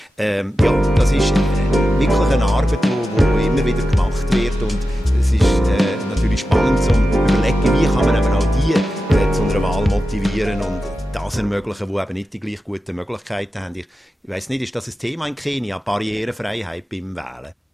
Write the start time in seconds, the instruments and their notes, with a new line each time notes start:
0.59 sub bass G1, upright piano D3 G3 C4 F4, kick, shaker
0.63 upright piano A#4
0.83 shaker
0.97 kick, closed hi-hat, shaker
1.16 upright piano D3 G3 C4 F4, shaker
1.20 upright piano G4
1.35 snare, shaker
1.55 shaker
1.70 upright piano D3 G3 C4 F4, closed hi-hat, shaker
1.74 upright piano A#4
2.07 sub bass A1, upright piano E3 A3 D4 G4, shaker
2.11 upright piano B4
2.30 shaker
2.48 closed hi-hat, shaker
2.68 shaker
2.83 snare, shaker
3.03 shaker
3.17 sub bass D#1, upright piano D#3 G#3 C#4 F4, kick, closed hi-hat, shaker
3.21 upright piano A#4
3.26 upright piano F#4
3.43 shaker
3.56 sub bass D#1, shaker
3.80 shaker
3.93 kick, closed hi-hat, shaker
4.16 shaker
4.31 snare, shaker
4.52 shaker
4.70 closed hi-hat, shaker
5.04 sub bass C2, shaker
5.27 shaker
5.39 sub bass A#1, upright piano D3 G3 C4 F4, kick
5.44 upright piano A#4, closed hi-hat, shaker
5.65 shaker
5.79 snare, shaker
6.00 shaker
6.16 sub bass A1, closed hi-hat, shaker
6.40 shaker
6.51 sub bass G1, upright piano D3 G3 C4 F4, kick, shaker
6.55 upright piano A#4
6.77 shaker
6.90 kick
6.94 closed hi-hat, shaker
7.11 upright piano D3 G3 C4 F4, shaker
7.15 upright piano G4
7.28 snare, shaker
7.48 shaker
7.62 upright piano D3 G3 C4 F4, closed hi-hat, shaker
7.67 upright piano A#4
7.99 sub bass A1, upright piano E3 A3 D4 G4, shaker
8.04 upright piano A#4
8.10 upright piano B4
8.23 shaker
8.41 closed hi-hat, shaker
8.61 shaker
8.75 snare, shaker
8.96 shaker
9.09 sub bass D#1, upright piano D#3 G#3 C#4 F#4, kick, closed hi-hat, shaker
9.14 upright piano A#4
9.36 shaker
9.49 sub bass D#1, shaker
9.73 shaker
9.86 kick, closed hi-hat, shaker
10.09 shaker
10.24 snare, shaker
10.44 upright piano C5 F5, shaker
10.60 upright piano A#4 D#5, closed hi-hat, shaker
10.82 upright piano G#4 C#5, shaker
10.97 sub bass G1, shaker
11.19 shaker
11.32 sub bass F1, upright piano D3 G3 C4 F4, kick
11.36 upright piano A#4, closed hi-hat, shaker
11.57 shaker
11.71 upright piano D5, snare, shaker
11.92 shaker
12.08 sub bass E1, upright piano A#5, closed hi-hat, shaker
12.32 shaker